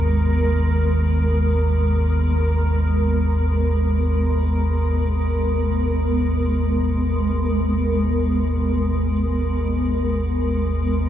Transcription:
0, 0, Header, 1, 4, 480
1, 0, Start_track
1, 0, Key_signature, 5, "minor"
1, 0, Tempo, 500000
1, 10647, End_track
2, 0, Start_track
2, 0, Title_t, "Synth texture"
2, 0, Program_c, 0, 99
2, 0, Note_on_c, 0, 70, 61
2, 4877, Note_off_c, 0, 70, 0
2, 10647, End_track
3, 0, Start_track
3, 0, Title_t, "Ambient pad"
3, 0, Program_c, 1, 92
3, 0, Note_on_c, 1, 56, 62
3, 0, Note_on_c, 1, 59, 53
3, 0, Note_on_c, 1, 70, 63
3, 10647, Note_off_c, 1, 56, 0
3, 10647, Note_off_c, 1, 59, 0
3, 10647, Note_off_c, 1, 70, 0
3, 10647, End_track
4, 0, Start_track
4, 0, Title_t, "Synth drone"
4, 0, Program_c, 2, 95
4, 0, Note_on_c, 2, 32, 68
4, 0, Note_on_c, 2, 39, 72
4, 4846, Note_off_c, 2, 32, 0
4, 4854, Note_off_c, 2, 39, 0
4, 4858, Note_on_c, 2, 32, 66
4, 4866, Note_on_c, 2, 39, 70
4, 10647, Note_off_c, 2, 32, 0
4, 10647, Note_off_c, 2, 39, 0
4, 10647, End_track
0, 0, End_of_file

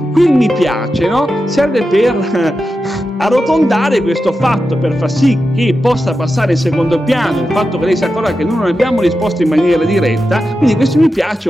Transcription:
0, 0, Header, 1, 2, 480
1, 0, Start_track
1, 0, Key_signature, -1, "major"
1, 0, Tempo, 776197
1, 793, Time_signature, 4, 2, 24, 8
1, 6846, End_track
2, 0, Start_track
2, 0, Title_t, "Hollow-body jazz guitar"
2, 0, Program_c, 0, 26
2, 0, Note_on_c, 0, 50, 67
2, 0, Note_on_c, 0, 54, 47
2, 0, Note_on_c, 0, 60, 48
2, 0, Note_on_c, 0, 66, 41
2, 0, Note_on_c, 0, 69, 81
2, 154, Note_off_c, 0, 66, 0
2, 161, Note_on_c, 0, 66, 41
2, 305, Note_off_c, 0, 69, 0
2, 308, Note_off_c, 0, 50, 0
2, 308, Note_on_c, 0, 72, 92
2, 316, Note_on_c, 0, 50, 68
2, 635, Note_off_c, 0, 72, 0
2, 642, Note_on_c, 0, 70, 79
2, 776, Note_off_c, 0, 50, 0
2, 776, Note_off_c, 0, 54, 0
2, 777, Note_off_c, 0, 60, 0
2, 777, Note_off_c, 0, 66, 0
2, 792, Note_off_c, 0, 70, 0
2, 795, Note_on_c, 0, 69, 88
2, 799, Note_on_c, 0, 55, 67
2, 802, Note_on_c, 0, 62, 47
2, 809, Note_on_c, 0, 65, 50
2, 1112, Note_off_c, 0, 65, 0
2, 1117, Note_off_c, 0, 69, 0
2, 1120, Note_on_c, 0, 65, 83
2, 1285, Note_off_c, 0, 55, 0
2, 1288, Note_on_c, 0, 55, 67
2, 1601, Note_on_c, 0, 67, 85
2, 1761, Note_off_c, 0, 55, 0
2, 1763, Note_on_c, 0, 55, 65
2, 2080, Note_off_c, 0, 65, 0
2, 2087, Note_on_c, 0, 70, 84
2, 2236, Note_off_c, 0, 55, 0
2, 2238, Note_on_c, 0, 55, 68
2, 2561, Note_off_c, 0, 67, 0
2, 2563, Note_off_c, 0, 70, 0
2, 2569, Note_on_c, 0, 72, 72
2, 2720, Note_on_c, 0, 48, 71
2, 2722, Note_off_c, 0, 55, 0
2, 2725, Note_on_c, 0, 52, 48
2, 2727, Note_off_c, 0, 62, 0
2, 2730, Note_on_c, 0, 58, 48
2, 2733, Note_on_c, 0, 62, 48
2, 3037, Note_off_c, 0, 62, 0
2, 3040, Note_on_c, 0, 62, 45
2, 3186, Note_off_c, 0, 48, 0
2, 3193, Note_on_c, 0, 48, 68
2, 3525, Note_off_c, 0, 72, 0
2, 3665, Note_off_c, 0, 48, 0
2, 3673, Note_on_c, 0, 48, 66
2, 4153, Note_off_c, 0, 48, 0
2, 4155, Note_on_c, 0, 50, 64
2, 4156, Note_off_c, 0, 62, 0
2, 4162, Note_on_c, 0, 62, 83
2, 4469, Note_off_c, 0, 52, 0
2, 4476, Note_on_c, 0, 52, 58
2, 4480, Note_off_c, 0, 50, 0
2, 4486, Note_on_c, 0, 65, 81
2, 4578, Note_off_c, 0, 65, 0
2, 4624, Note_off_c, 0, 58, 0
2, 4631, Note_on_c, 0, 41, 71
2, 4633, Note_off_c, 0, 52, 0
2, 4633, Note_off_c, 0, 62, 0
2, 4635, Note_on_c, 0, 57, 52
2, 4640, Note_on_c, 0, 62, 50
2, 4641, Note_on_c, 0, 67, 94
2, 4739, Note_off_c, 0, 67, 0
2, 4962, Note_on_c, 0, 69, 90
2, 5107, Note_off_c, 0, 41, 0
2, 5114, Note_on_c, 0, 41, 66
2, 5437, Note_off_c, 0, 69, 0
2, 5440, Note_on_c, 0, 72, 108
2, 5592, Note_off_c, 0, 41, 0
2, 5599, Note_on_c, 0, 41, 68
2, 5915, Note_off_c, 0, 72, 0
2, 5925, Note_on_c, 0, 65, 89
2, 6077, Note_off_c, 0, 41, 0
2, 6082, Note_on_c, 0, 45, 61
2, 6400, Note_off_c, 0, 65, 0
2, 6401, Note_on_c, 0, 46, 54
2, 6403, Note_off_c, 0, 45, 0
2, 6404, Note_on_c, 0, 68, 90
2, 6536, Note_off_c, 0, 57, 0
2, 6539, Note_off_c, 0, 62, 0
2, 6556, Note_off_c, 0, 46, 0
2, 6561, Note_on_c, 0, 48, 70
2, 6569, Note_on_c, 0, 51, 49
2, 6573, Note_on_c, 0, 58, 50
2, 6577, Note_on_c, 0, 63, 51
2, 6846, Note_off_c, 0, 48, 0
2, 6846, Note_off_c, 0, 51, 0
2, 6846, Note_off_c, 0, 58, 0
2, 6846, Note_off_c, 0, 63, 0
2, 6846, Note_off_c, 0, 68, 0
2, 6846, End_track
0, 0, End_of_file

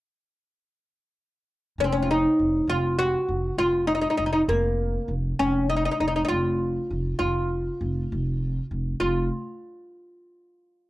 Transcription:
0, 0, Header, 1, 3, 480
1, 0, Start_track
1, 0, Tempo, 601805
1, 1421, Time_signature, 6, 3, 24, 8
1, 8691, End_track
2, 0, Start_track
2, 0, Title_t, "Oud"
2, 0, Program_c, 0, 24
2, 1438, Note_on_c, 0, 61, 90
2, 1468, Note_on_c, 0, 60, 73
2, 1486, Note_off_c, 0, 61, 0
2, 1528, Note_off_c, 0, 60, 0
2, 1535, Note_on_c, 0, 61, 87
2, 1615, Note_on_c, 0, 65, 58
2, 1666, Note_off_c, 0, 61, 0
2, 1666, Note_off_c, 0, 65, 0
2, 1681, Note_on_c, 0, 63, 88
2, 2146, Note_off_c, 0, 63, 0
2, 2149, Note_on_c, 0, 65, 90
2, 2378, Note_off_c, 0, 65, 0
2, 2382, Note_on_c, 0, 66, 90
2, 2856, Note_off_c, 0, 66, 0
2, 2859, Note_on_c, 0, 65, 93
2, 3083, Note_off_c, 0, 65, 0
2, 3089, Note_on_c, 0, 63, 83
2, 3139, Note_off_c, 0, 63, 0
2, 3148, Note_on_c, 0, 63, 64
2, 3192, Note_off_c, 0, 63, 0
2, 3202, Note_on_c, 0, 63, 69
2, 3261, Note_off_c, 0, 63, 0
2, 3270, Note_on_c, 0, 63, 61
2, 3319, Note_off_c, 0, 63, 0
2, 3329, Note_on_c, 0, 63, 69
2, 3389, Note_off_c, 0, 63, 0
2, 3399, Note_on_c, 0, 63, 58
2, 3441, Note_off_c, 0, 63, 0
2, 3451, Note_on_c, 0, 63, 67
2, 3515, Note_off_c, 0, 63, 0
2, 3580, Note_on_c, 0, 58, 76
2, 4088, Note_off_c, 0, 58, 0
2, 4302, Note_on_c, 0, 61, 90
2, 4540, Note_off_c, 0, 61, 0
2, 4543, Note_on_c, 0, 63, 79
2, 4589, Note_off_c, 0, 63, 0
2, 4598, Note_on_c, 0, 63, 61
2, 4660, Note_off_c, 0, 63, 0
2, 4669, Note_on_c, 0, 63, 69
2, 4708, Note_off_c, 0, 63, 0
2, 4718, Note_on_c, 0, 63, 62
2, 4779, Note_off_c, 0, 63, 0
2, 4789, Note_on_c, 0, 63, 65
2, 4837, Note_off_c, 0, 63, 0
2, 4847, Note_on_c, 0, 63, 55
2, 4902, Note_off_c, 0, 63, 0
2, 4912, Note_on_c, 0, 63, 62
2, 4965, Note_off_c, 0, 63, 0
2, 4983, Note_on_c, 0, 63, 63
2, 5010, Note_off_c, 0, 63, 0
2, 5013, Note_on_c, 0, 65, 80
2, 5723, Note_off_c, 0, 65, 0
2, 5733, Note_on_c, 0, 65, 80
2, 6904, Note_off_c, 0, 65, 0
2, 7179, Note_on_c, 0, 65, 76
2, 7402, Note_off_c, 0, 65, 0
2, 8691, End_track
3, 0, Start_track
3, 0, Title_t, "Upright bass"
3, 0, Program_c, 1, 32
3, 1422, Note_on_c, 1, 29, 80
3, 1795, Note_off_c, 1, 29, 0
3, 1910, Note_on_c, 1, 29, 69
3, 2093, Note_off_c, 1, 29, 0
3, 2133, Note_on_c, 1, 29, 78
3, 2509, Note_off_c, 1, 29, 0
3, 2620, Note_on_c, 1, 29, 74
3, 2807, Note_off_c, 1, 29, 0
3, 2853, Note_on_c, 1, 29, 77
3, 3229, Note_off_c, 1, 29, 0
3, 3341, Note_on_c, 1, 29, 76
3, 3527, Note_off_c, 1, 29, 0
3, 3575, Note_on_c, 1, 29, 91
3, 3950, Note_off_c, 1, 29, 0
3, 4052, Note_on_c, 1, 29, 81
3, 4241, Note_off_c, 1, 29, 0
3, 4306, Note_on_c, 1, 29, 83
3, 4676, Note_off_c, 1, 29, 0
3, 4786, Note_on_c, 1, 29, 74
3, 4970, Note_off_c, 1, 29, 0
3, 5026, Note_on_c, 1, 29, 83
3, 5396, Note_off_c, 1, 29, 0
3, 5507, Note_on_c, 1, 29, 72
3, 5690, Note_off_c, 1, 29, 0
3, 5744, Note_on_c, 1, 29, 81
3, 6115, Note_off_c, 1, 29, 0
3, 6227, Note_on_c, 1, 29, 80
3, 6410, Note_off_c, 1, 29, 0
3, 6477, Note_on_c, 1, 29, 87
3, 6843, Note_off_c, 1, 29, 0
3, 6946, Note_on_c, 1, 29, 74
3, 7130, Note_off_c, 1, 29, 0
3, 7183, Note_on_c, 1, 29, 83
3, 7404, Note_off_c, 1, 29, 0
3, 8691, End_track
0, 0, End_of_file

